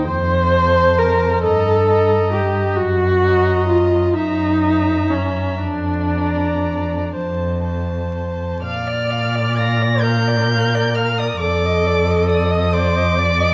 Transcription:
0.06 cello F2, viola C5
0.54 violin C5 A5
0.98 viola A#4
1.43 cello G2, viola A4, violin D#5 A#5
1.90 violin D#5 A#5
2.32 viola G4
2.76 cello F#2, viola F#4
3.22 violin D#5 A#5
3.68 viola F4
4.14 cello F#2, viola D#4, violin E5 A#5
4.62 violin E5 A#5
5.09 viola C#4
5.62 cello F2, viola D4
6.12 violin D5 A#5
7.13 cello F2, violin C5 A5
7.64 violin C5 A5
8.62 cello A#2, viola D5, violin F5 F6
8.87 violin D5
9.10 violin F5
9.35 violin D5
9.56 violin F5 A#6
9.82 violin D5
10.01 viola A#4, violin F5 G6
10.28 violin D5
10.52 violin F5
10.75 violin D5
10.94 violin F5 F6
11.18 violin D5 D#6
11.40 cello F2, viola A4, violin D5 D6
11.66 violin D#5
11.87 violin D5
12.10 violin D#5
12.29 violin D5 D#6
12.51 violin D#5
12.73 viola C5, violin D5 D6
12.96 violin D#5
13.18 viola D5, violin D5
13.41 violin D#5

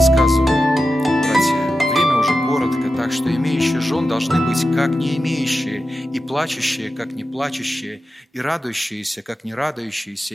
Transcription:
Already playing: upright bass C2, steel-string acoustic guitar E3 B3 C4 E4, mandolin E5
0.17 steel-string acoustic guitar C4, mandolin C6
0.47 steel-string acoustic guitar D3 C4, mandolin A5
0.77 steel-string acoustic guitar G4, mandolin B5
1.05 steel-string acoustic guitar E4, mandolin A5
1.23 steel-string acoustic guitar G4
1.35 steel-string acoustic guitar G3, mandolin B5
1.68 steel-string acoustic guitar G4
1.80 mandolin C6
1.96 steel-string acoustic guitar G4, mandolin D6
2.28 steel-string acoustic guitar C3 B3, mandolin C6
2.61 steel-string acoustic guitar E4
2.94 steel-string acoustic guitar C4
3.26 steel-string acoustic guitar E3
3.60 steel-string acoustic guitar E4
3.95 steel-string acoustic guitar C4
4.29 steel-string acoustic guitar C3 E3, mandolin E6
4.33 steel-string acoustic guitar B3 C4
4.38 steel-string acoustic guitar E4

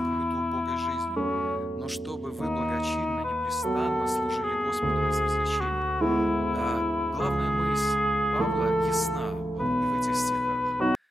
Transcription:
Already playing: grand piano E2, cor anglais E4
1.16 grand piano F#3 A3 C#4, cor anglais C#4
2.38 grand piano D#2, cor anglais D#4
3.24 cor anglais B4
3.64 grand piano F#3 B3 F#4, cor anglais A4
4.44 cor anglais G#4
4.82 grand piano D2
5.61 cor anglais F#4
6.01 grand piano G#3 B3 E4, cor anglais E4
7.19 grand piano C#2, cor anglais G#4
8.39 grand piano E3 A3 E4, cor anglais A4
9.60 grand piano B1, cor anglais B4
10.80 grand piano F#3 B3 D#4, cor anglais F#4

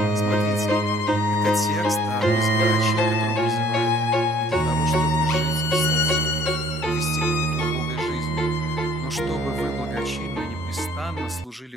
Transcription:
Already playing: cello G#2, violin D#5
0.30 viola D#4, violin C5
0.68 viola D#4, violin C5 C6
1.07 cello G#2, viola D#4, violin C5 A#5
1.45 viola D#4, violin C5
1.83 viola D#4, violin C5 G#5
2.21 cello A2, viola F4, violin C5 C6
2.60 viola F4, violin C5
2.97 viola F4, violin C5 A5
3.36 cello A#2, viola F4, violin C#5 G#5
3.74 viola F4, violin C#5
4.12 viola F4, violin C#5
4.51 cello D#2, viola F#4, violin C#5 A#5
4.93 viola F#4, violin C#5
5.32 viola F#4, violin C#5 F#6
5.71 cello D#2, viola F#4, violin C#5
6.09 viola F#4, violin C#5
6.45 viola F#4, violin C#5 F6
6.83 cello D#2, viola F4, violin A4 D#6
7.21 viola F4, violin A4
7.58 viola F4, violin A4 C#6
7.97 cello D#2, viola F4, violin A4 C6
8.37 viola F4, violin A4
8.77 viola F4, violin A4
9.16 cello C#2, viola F4, violin A#4 F5
9.57 viola F4, violin A#4
9.97 viola F4, violin A#4 C#6
10.36 cello F2, viola D#4, violin A4 C6
10.77 viola D#4, violin A4
11.17 viola D#4, violin A4 A5

